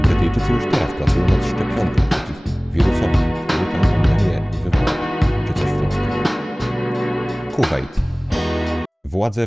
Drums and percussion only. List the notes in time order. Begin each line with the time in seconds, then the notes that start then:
0.04 kick, closed hi-hat
0.39 closed hi-hat
0.73 snare, closed hi-hat
1.07 kick, snare, closed hi-hat
1.28 kick
1.42 closed hi-hat
1.76 closed hi-hat
1.98 kick
2.11 snare, closed hi-hat
2.46 closed hi-hat
2.80 kick, closed hi-hat
3.14 kick, closed hi-hat
3.35 closed hi-hat
3.49 snare, closed hi-hat
3.83 kick, closed hi-hat
4.04 kick
4.18 closed hi-hat
4.52 closed hi-hat
4.74 kick
4.87 snare, closed hi-hat
5.22 kick, closed hi-hat
5.56 closed hi-hat
5.90 closed hi-hat
6.11 closed hi-hat
6.25 snare, closed hi-hat
6.59 snare, closed hi-hat
6.94 closed hi-hat
7.28 closed hi-hat
7.50 closed hi-hat
7.63 snare, closed hi-hat
7.97 open hi-hat
8.32 crash
8.66 closed hi-hat